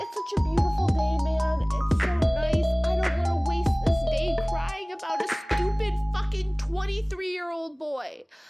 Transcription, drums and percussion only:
0.17 closed hi-hat medium
0.37 kick loud
0.37 closed hi-hat medium
0.58 kick loud
0.58 closed hi-hat medium
0.89 kick medium
0.89 closed hi-hat medium
1.19 closed hi-hat medium
1.40 closed hi-hat medium
1.71 closed hi-hat medium
1.91 kick loud
1.91 closed hi-hat medium
2.02 clap loud
2.22 kick loud
2.22 closed hi-hat medium
2.53 kick loud
2.53 closed hi-hat medium
2.84 closed hi-hat medium
3.04 clap loud
3.04 closed hi-hat medium
3.25 closed hi-hat medium
3.45 closed hi-hat medium
3.66 kick loud
3.66 closed hi-hat medium
3.86 kick loud
3.86 closed hi-hat medium
4.17 closed hi-hat medium
4.38 cross-stick medium
4.48 closed hi-hat medium
4.69 closed hi-hat medium
4.99 closed hi-hat medium
5.20 cross-stick loud
5.20 closed hi-hat soft
5.27 clap loud
5.27 closed hi-hat medium
5.34 closed hi-hat medium
5.51 snare loud
5.51 clap medium

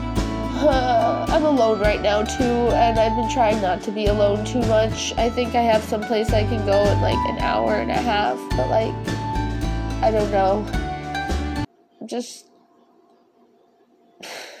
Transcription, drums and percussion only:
0.17 kick medium
0.17 snare medium
0.73 kick medium
1.28 kick medium
1.28 snare medium
1.84 kick medium
1.84 snare soft
2.13 snare soft
2.40 snare medium
2.68 snare soft
2.95 kick medium
2.95 snare soft
3.23 snare soft
3.51 snare medium
3.79 snare soft
4.07 kick medium
4.07 snare soft
4.35 snare soft
4.62 snare medium
4.89 snare soft
5.18 kick medium
5.18 snare soft
5.46 snare soft
5.73 snare medium
6.01 snare soft
6.29 kick medium
6.29 snare soft
6.57 snare soft
6.84 snare medium
7.12 snare soft
7.40 kick medium
7.40 snare soft
7.68 snare soft
7.96 snare medium
8.24 snare soft
8.51 kick medium
8.51 snare soft
8.80 snare soft
9.07 snare medium
9.35 snare soft
9.49 snare soft
9.63 kick medium
9.63 snare soft
9.91 snare soft
10.05 snare soft
10.19 snare medium
10.47 snare soft
10.74 kick medium
10.74 snare soft
11.03 snare soft
11.29 snare medium
11.57 snare soft

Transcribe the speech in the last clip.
Uh, I'm alone right now too, and I've been trying not to be alone too much. I think I have some place I can go in like an hour and a half, but like, I don't know. Just.